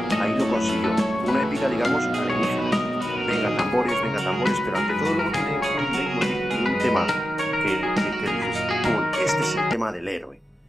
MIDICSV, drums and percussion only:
0, 0, Header, 1, 2, 480
1, 0, Start_track
1, 0, Tempo, 581959
1, 91, Time_signature, 6, 3, 24, 8
1, 8028, End_track
2, 0, Start_track
2, 0, Title_t, "Drums"
2, 82, Note_on_c, 9, 42, 80
2, 87, Note_on_c, 9, 36, 100
2, 165, Note_off_c, 9, 42, 0
2, 169, Note_off_c, 9, 36, 0
2, 326, Note_on_c, 9, 42, 66
2, 409, Note_off_c, 9, 42, 0
2, 566, Note_on_c, 9, 42, 59
2, 649, Note_off_c, 9, 42, 0
2, 804, Note_on_c, 9, 42, 86
2, 809, Note_on_c, 9, 38, 107
2, 887, Note_off_c, 9, 42, 0
2, 892, Note_off_c, 9, 38, 0
2, 1040, Note_on_c, 9, 42, 60
2, 1123, Note_off_c, 9, 42, 0
2, 1280, Note_on_c, 9, 42, 60
2, 1363, Note_off_c, 9, 42, 0
2, 1522, Note_on_c, 9, 42, 71
2, 1525, Note_on_c, 9, 36, 101
2, 1605, Note_off_c, 9, 42, 0
2, 1607, Note_off_c, 9, 36, 0
2, 1765, Note_on_c, 9, 42, 67
2, 1847, Note_off_c, 9, 42, 0
2, 2006, Note_on_c, 9, 36, 68
2, 2007, Note_on_c, 9, 42, 54
2, 2088, Note_off_c, 9, 36, 0
2, 2089, Note_off_c, 9, 42, 0
2, 2245, Note_on_c, 9, 42, 75
2, 2250, Note_on_c, 9, 38, 112
2, 2328, Note_off_c, 9, 42, 0
2, 2333, Note_off_c, 9, 38, 0
2, 2488, Note_on_c, 9, 42, 52
2, 2570, Note_off_c, 9, 42, 0
2, 2735, Note_on_c, 9, 38, 50
2, 2817, Note_off_c, 9, 38, 0
2, 2843, Note_on_c, 9, 43, 74
2, 2926, Note_off_c, 9, 43, 0
2, 2960, Note_on_c, 9, 42, 63
2, 2963, Note_on_c, 9, 36, 94
2, 3043, Note_off_c, 9, 42, 0
2, 3046, Note_off_c, 9, 36, 0
2, 3207, Note_on_c, 9, 42, 56
2, 3289, Note_off_c, 9, 42, 0
2, 3445, Note_on_c, 9, 42, 54
2, 3527, Note_off_c, 9, 42, 0
2, 3685, Note_on_c, 9, 36, 74
2, 3685, Note_on_c, 9, 42, 75
2, 3690, Note_on_c, 9, 38, 93
2, 3767, Note_off_c, 9, 36, 0
2, 3767, Note_off_c, 9, 42, 0
2, 3772, Note_off_c, 9, 38, 0
2, 3925, Note_on_c, 9, 42, 59
2, 4008, Note_off_c, 9, 42, 0
2, 4165, Note_on_c, 9, 42, 53
2, 4248, Note_off_c, 9, 42, 0
2, 4405, Note_on_c, 9, 42, 80
2, 4408, Note_on_c, 9, 36, 93
2, 4488, Note_off_c, 9, 42, 0
2, 4490, Note_off_c, 9, 36, 0
2, 4645, Note_on_c, 9, 42, 58
2, 4728, Note_off_c, 9, 42, 0
2, 4892, Note_on_c, 9, 42, 52
2, 4975, Note_off_c, 9, 42, 0
2, 5128, Note_on_c, 9, 42, 76
2, 5130, Note_on_c, 9, 36, 71
2, 5133, Note_on_c, 9, 38, 106
2, 5210, Note_off_c, 9, 42, 0
2, 5213, Note_off_c, 9, 36, 0
2, 5215, Note_off_c, 9, 38, 0
2, 5367, Note_on_c, 9, 42, 54
2, 5449, Note_off_c, 9, 42, 0
2, 5607, Note_on_c, 9, 42, 55
2, 5689, Note_off_c, 9, 42, 0
2, 5843, Note_on_c, 9, 42, 70
2, 5849, Note_on_c, 9, 36, 94
2, 5925, Note_off_c, 9, 42, 0
2, 5932, Note_off_c, 9, 36, 0
2, 6089, Note_on_c, 9, 42, 56
2, 6172, Note_off_c, 9, 42, 0
2, 6331, Note_on_c, 9, 42, 46
2, 6414, Note_off_c, 9, 42, 0
2, 6570, Note_on_c, 9, 36, 75
2, 6574, Note_on_c, 9, 42, 70
2, 6579, Note_on_c, 9, 38, 111
2, 6653, Note_off_c, 9, 36, 0
2, 6656, Note_off_c, 9, 42, 0
2, 6661, Note_off_c, 9, 38, 0
2, 6811, Note_on_c, 9, 42, 48
2, 6893, Note_off_c, 9, 42, 0
2, 7054, Note_on_c, 9, 42, 58
2, 7137, Note_off_c, 9, 42, 0
2, 7289, Note_on_c, 9, 42, 71
2, 7290, Note_on_c, 9, 36, 93
2, 7372, Note_off_c, 9, 36, 0
2, 7372, Note_off_c, 9, 42, 0
2, 7532, Note_on_c, 9, 42, 58
2, 7614, Note_off_c, 9, 42, 0
2, 7769, Note_on_c, 9, 42, 60
2, 7851, Note_off_c, 9, 42, 0
2, 8028, End_track
0, 0, End_of_file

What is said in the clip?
Ahí lo consiguió. Una épica, digamos, alienígena. Venga tambores, venga tambores, pero ante todo luego tiene un leitmotiv y un tema que, que, dices, ¡pum! Este es el tema del héroe.